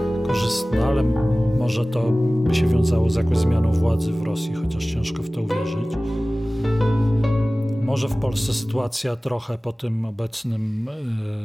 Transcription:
Already playing: F#1 F#3 A3 E4 G#4 A4 B4
0.29 B4
0.70 B1 B2 A3 D#4 A4
0.75 C5
1.16 A1
2.01 B2 A3 D#4
2.06 F#4
2.45 E2 E3 D4 F#4
2.49 G4
3.16 E2
3.31 E3 D4 F#4
3.36 A4
4.63 D2
5.49 E3 D4 F#4 C#5
5.54 G4
5.92 A1 A2 A3 C#4
5.97 G4
6.26 B4
6.63 A1 A4
6.79 A2 A3 C4 B4
6.83 A4
6.88 C#4
7.24 C#5
8.11 G1

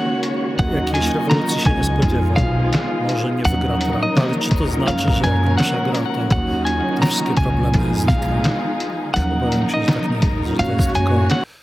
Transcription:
Already playing: C#3 D#3 G#3 A#3 C#4 F#4 C#5 F#5
0.23 closed hi-hat
0.59 D#2 F#3 A#3 C#4 D#4 F#4 D#5 F#5, kick, closed hi-hat
0.94 F#3 A#3 C#4 F4 G#5, closed hi-hat
1.30 F#3 A#3 C#4 F4 A#5, snare, closed hi-hat
1.65 C#2 G#5, kick, closed hi-hat
2.01 F2 D#3 F3 G#3 B3 D#4 F4 G#4, kick, closed hi-hat
2.36 B1 F5, kick, closed hi-hat
2.73 snare, closed hi-hat
3.09 closed hi-hat
3.45 D#2 C#3 D#3 F3 F#3 A#3 C#4 D#4 A#4 F#5, closed hi-hat
3.81 closed hi-hat
4.03 D#5
4.17 snare, closed hi-hat
4.51 D#2, kick, closed hi-hat
4.73 F#3 A#3 C#4 F4
4.87 F#2 F3 F#3 G#3 A#3 C#4 A#4 F5, closed hi-hat
5.08 kick
5.23 F#2 G#5, closed hi-hat
5.57 F#5, snare, closed hi-hat
5.95 closed hi-hat
6.30 D#2 C#3 D#3 F#3 A#3 C#4 D#4 F#4 F#5, kick, closed hi-hat
6.65 F#3 A#3 C#4 F4 G#5, closed hi-hat
7.02 F#3 A#3 C#4 F4 A#5, snare, closed hi-hat
7.37 C#2 G#5, kick, closed hi-hat
7.73 F2 D#3 F3 G#3 B3 D#4 F4 G#4, kick, closed hi-hat
8.08 B1 F5, kick, closed hi-hat
8.44 snare, closed hi-hat
8.80 closed hi-hat
9.14 D#2 C#3 D#3 F3 F#3 A#3 C#4 D#4 A#4 F#5, closed hi-hat
9.52 closed hi-hat
9.74 D#5
9.88 snare, closed hi-hat
10.22 D#2, kick, closed hi-hat
10.45 F#3 A#3 C#4 F4
10.58 F#2 G#3 A#3 C#4 F#4 C#5 F5, closed hi-hat
10.79 kick
10.95 F#2 G#5, closed hi-hat
11.30 F#5, snare, closed hi-hat

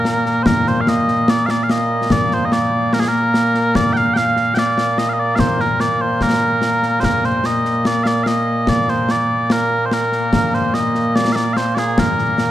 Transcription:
Already playing: A#2 A#3 A#4
0.05 snare
0.26 snare
0.43 A#4 C5, concert bass drum, snare
0.67 C5, snare
0.81 F5
0.87 D#5, snare
1.08 snare
1.28 D5, snare
1.46 F5, snare
1.50 D5
1.63 F5
1.70 D#5, snare
2.10 D5, concert bass drum, snare
2.31 C5, snare
2.45 D#5
2.52 D5, snare
2.93 A#4, snare
3.00 G#4
3.08 A#4
3.34 snare
3.54 snare
3.75 D5, concert bass drum, snare
3.93 G5, snare
3.97 F5
4.14 F5 G5, snare
4.37 snare
4.55 G5, snare
4.59 D5
4.78 snare
4.98 D#5, snare
5.09 F5
5.13 D#5
5.20 D5
5.35 C5 F5, concert bass drum, snare
5.60 A#4, snare
5.80 D5, snare
6.01 C5
6.21 A#4, concert bass drum, snare
6.62 snare
6.83 snare
7.00 C5, concert bass drum, snare
7.04 A#4
7.24 C5, snare
7.44 D#5, snare
7.65 snare
7.85 D5, snare
8.04 D5 F5, snare
8.24 D#5 F5, snare
8.67 D5, concert bass drum, snare
8.88 C5, snare
9.09 D5, snare
9.50 A#4, snare
9.85 C5
9.91 A#4, snare
10.12 snare
10.33 concert bass drum, snare
10.54 C5, snare
10.74 D#5, snare
10.95 snare
11.16 D5, snare
11.32 D5 F5, snare
11.53 C5 F5, snare
11.75 G#4 D5, snare
11.98 A#4, concert bass drum, snare
12.18 snare
12.38 snare

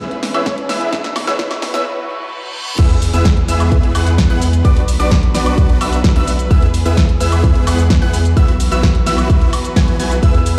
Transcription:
Already playing: E3 G#3 B3 G#4 B4, riser
0.00 B3 E4 G#4 B4 E5 E6
0.11 closed hi-hat
0.23 snare, open hi-hat
0.34 B3 E4 G#4 B4 C#5 E5 E6, closed hi-hat, high woodblock
0.46 C#5, kick, snare, closed hi-hat
0.58 closed hi-hat
0.69 B3 E4 G#4 B4 E5 E6, snare, open hi-hat
0.81 E5, closed hi-hat
0.92 F#3 B3 E4 F#4 G#4 B4 E5 E6, kick, snare, closed hi-hat
1.04 snare, closed hi-hat
1.16 snare, open hi-hat, high woodblock
1.27 B3 E4 G#4 B4 C#5 E5 E6, snare, closed hi-hat
1.39 B3 E4 G#4 B4 E5 E6, kick, snare, closed hi-hat
1.51 snare, closed hi-hat, high woodblock
1.62 snare, open hi-hat
1.74 B3 E4 G#4 B4 C#5 E5 E6, snare, closed hi-hat
1.86 reverse cymbal
2.79 E2 E3 G#3 B3 E4 G#4 B4 E5 E6, kick, closed hi-hat, crash, impact, cabasa
2.90 closed hi-hat
3.02 open hi-hat, cabasa
3.14 E2 B3 E4 G#4 B4 E5 E6, closed hi-hat, cabasa
3.25 kick, snare, closed hi-hat, cabasa
3.37 closed hi-hat
3.48 E2 B3 E4 G#4 B4 E5 E6, open hi-hat, cabasa
3.60 closed hi-hat, cabasa, high woodblock
3.72 kick, closed hi-hat, cabasa
3.83 closed hi-hat
3.95 E2 B3 E4 G#4 B4 F#5 F#6, open hi-hat, cabasa, high woodblock
4.07 closed hi-hat, cabasa
4.18 kick, snare, closed hi-hat, cabasa
4.30 E2 B3 E4 G#4 B4 F#5 F#6, closed hi-hat
4.42 open hi-hat, cabasa
4.53 closed hi-hat, cabasa
4.65 B1 D3 F#3 B3 D4 F#4 B4 D5 D6, kick, closed hi-hat, cabasa
4.77 closed hi-hat
4.88 open hi-hat, cabasa
5.00 B1 B3 D4 F#4 B4 D5 D6, closed hi-hat, cabasa
5.11 kick, snare, closed hi-hat, cabasa
5.23 closed hi-hat
5.34 B1 B3 D4 F#4 B4 D5 D6, snare, open hi-hat, cabasa
5.46 closed hi-hat, cabasa, high woodblock
5.58 kick, closed hi-hat, cabasa
5.69 closed hi-hat
5.81 B1 B3 D4 F#4 B4 E5 E6, open hi-hat, cabasa, high woodblock
5.93 closed hi-hat, cabasa
6.04 kick, snare, closed hi-hat, cabasa
6.16 B1 B3 D4 F#4 B4 E5 E6, closed hi-hat
6.27 open hi-hat, cabasa
6.39 closed hi-hat, cabasa
6.51 E2 E3 G#3 B3 E4 G#4 B4 E5 E6, kick, closed hi-hat, cabasa
6.62 closed hi-hat
6.74 open hi-hat, cabasa
6.86 E2 B3 E4 G#4 B4 E5 E6, closed hi-hat, cabasa
6.97 kick, snare, closed hi-hat, cabasa
7.09 closed hi-hat
7.20 E2 B3 E4 G#4 B4 E5 E6, open hi-hat, cabasa
7.32 closed hi-hat, cabasa, high woodblock
7.44 kick, closed hi-hat, cabasa
7.55 closed hi-hat
7.67 E2 B3 E4 G#4 B4 F#5 F#6, open hi-hat, cabasa, high woodblock
7.79 closed hi-hat, cabasa
7.90 kick, snare, closed hi-hat, cabasa
8.02 E2 B3 E4 G#4 B4 F#5 F#6, closed hi-hat
8.13 open hi-hat, cabasa
8.25 closed hi-hat, cabasa
8.37 B1 F#3 B3 E4 F#4 B4 E5 E6, kick, closed hi-hat, cabasa
8.48 closed hi-hat
8.60 open hi-hat, cabasa
8.72 B1 B3 E4 F#4 B4 E5 E6, closed hi-hat, cabasa
8.83 kick, snare, closed hi-hat, cabasa
8.95 closed hi-hat
9.06 B1 B3 E4 F#4 B4 E5 E6, snare, open hi-hat, cabasa
9.18 closed hi-hat, cabasa, high woodblock
9.30 kick, closed hi-hat, cabasa
9.41 closed hi-hat
9.53 open hi-hat, cabasa, high woodblock
9.65 closed hi-hat, cabasa
9.76 B1 B3 E4 F#4 B4 G#5 G#6, kick, snare, closed hi-hat, cabasa
9.88 closed hi-hat
10.00 B1 B3 E4 F#4 B4 G#5 G#6, open hi-hat, cabasa
10.11 closed hi-hat, cabasa
10.23 E2 G#3 B3 E4 G#4 B4 E5 E6, kick, closed hi-hat, ride, cabasa
10.34 closed hi-hat
10.46 open hi-hat, cabasa

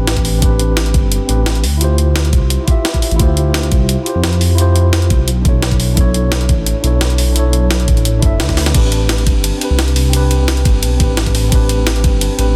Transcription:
Already playing: A1 C4 D4 G4 B4
0.07 snare, closed hi-hat
0.17 kick, closed hi-hat
0.25 open hi-hat
0.39 C4 D4, kick, closed hi-hat
0.43 G4 B4
0.59 closed hi-hat
0.77 snare, closed hi-hat
0.86 closed hi-hat
0.94 G1, kick, closed hi-hat
1.12 closed hi-hat
1.27 A1 C4 D4 G4 B4, closed hi-hat
1.46 snare, closed hi-hat
1.55 closed hi-hat
1.63 D2, open hi-hat
1.77 E4 F4, closed hi-hat
1.82 G4 C5
1.98 closed hi-hat
2.16 snare, closed hi-hat
2.25 closed hi-hat
2.33 C2, kick, closed hi-hat
2.50 closed hi-hat
2.64 E4 F4, kick, closed hi-hat
2.69 G4 E5
2.85 snare, closed hi-hat
2.94 kick, closed hi-hat
3.02 open hi-hat
3.11 A1, closed hi-hat
3.16 D2 E4 F4, kick, closed hi-hat
3.21 G4 C5
3.37 closed hi-hat
3.54 snare, closed hi-hat
3.63 closed hi-hat
3.72 C2, kick, closed hi-hat
3.89 closed hi-hat
4.03 E4 F4, closed hi-hat
4.07 G4 C5
4.15 F2
4.24 snare, closed hi-hat
4.33 closed hi-hat
4.41 open hi-hat
4.55 E4 F4, closed hi-hat
4.59 G4 C5
4.76 closed hi-hat
4.93 snare, closed hi-hat
5.02 closed hi-hat
5.10 C2, kick, closed hi-hat
5.28 B1, closed hi-hat
5.42 B1 D4 E4, kick, closed hi-hat
5.46 A4 C#5
5.62 snare, closed hi-hat
5.72 kick, closed hi-hat
5.80 open hi-hat
5.94 D4 E4, kick, closed hi-hat
5.98 A4 C#5
6.14 closed hi-hat
6.32 snare, closed hi-hat
6.41 closed hi-hat
6.49 A1, kick, closed hi-hat
6.66 closed hi-hat
6.80 B1 D4 E4, closed hi-hat
6.85 A4 C#5
7.01 snare, closed hi-hat
7.10 closed hi-hat
7.18 open hi-hat
7.32 D4 E4, closed hi-hat
7.37 A4 C#5
7.53 closed hi-hat
7.71 snare, closed hi-hat
7.80 closed hi-hat
7.88 A1, kick, closed hi-hat
7.97 closed hi-hat
8.05 closed hi-hat
8.19 F#1 D4 E4, kick, closed hi-hat
8.24 A4 E5
8.40 D2, snare, closed hi-hat
8.49 kick, snare, closed hi-hat
8.57 snare, open hi-hat
8.66 snare, closed hi-hat
8.71 A1 C4 D4, kick, closed hi-hat, crash, ride
8.76 G4 B4
8.92 closed hi-hat, ride
9.09 snare, closed hi-hat, ride
9.18 closed hi-hat
9.27 G1, kick, closed hi-hat, ride
9.44 closed hi-hat, ride
9.58 C4 D4, closed hi-hat, ride
9.62 G4 B4
9.70 C2
9.79 snare, closed hi-hat, ride
9.88 closed hi-hat
9.96 open hi-hat, ride
10.10 C4 D4, closed hi-hat, ride
10.14 G4 B4
10.31 closed hi-hat, ride
10.48 snare, closed hi-hat, ride
10.57 closed hi-hat
10.65 G1, kick, closed hi-hat, ride
10.82 B1, closed hi-hat, ride
10.97 A1 C4 D4, kick, closed hi-hat, ride
11.01 G4 B4
11.17 snare, closed hi-hat, ride
11.26 kick, closed hi-hat
11.35 open hi-hat, ride
11.48 C4 D4, kick, closed hi-hat, ride
11.53 G4 B4
11.69 closed hi-hat, ride
11.87 snare, closed hi-hat, ride
11.96 closed hi-hat
12.04 G1, kick, closed hi-hat, ride
12.21 closed hi-hat, ride
12.37 A1 C4 D4 G4 B4, closed hi-hat, ride

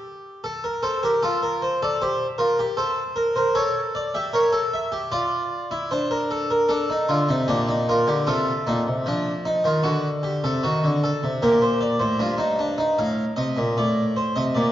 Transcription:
Already playing: G4
0.44 A4
0.64 A#4
0.83 A4 C5
1.03 G4 A#4
1.23 F4 A4
1.43 A#4
1.62 C5
1.82 A4 D5
2.01 G4 C5
2.38 F4 A#4
2.59 G4
2.77 A4 C5
3.16 A#4
3.36 A#4 C5
3.55 A4 C#5
3.95 D5
4.14 G4 E5
4.33 A#4 C#5
4.53 A4
4.74 E5
4.92 G4
5.12 F4 D5
5.71 E4
5.91 D4 C5
6.11 A#4
6.31 A4
6.51 A#4
6.69 D4 A4
6.90 D#4
7.09 D3 F4
7.29 C3 D#4
7.48 A#2 D4 G4
7.68 D#4
7.89 F4 A#4
8.07 D3 G4
8.27 C3 F4 A4
8.67 A#2 D#4
8.87 C3
9.06 F3 D4
9.45 D#4
9.64 D#3 F4
9.83 D3 F#4
10.23 G4
10.44 C3 A4
10.64 D#3 F#4
10.84 D3
11.04 A4
11.23 C3
11.43 A#2 G4 A#4
11.62 C5
11.81 D5
12.00 A2 C5
12.19 G2 F4
12.38 D#4
12.59 D4
12.78 D#4
12.99 A2 F5
13.36 C3 D#5
13.57 A#2
13.77 A2 D5
14.16 C5
14.36 C3 D#5
14.55 A#2 D5

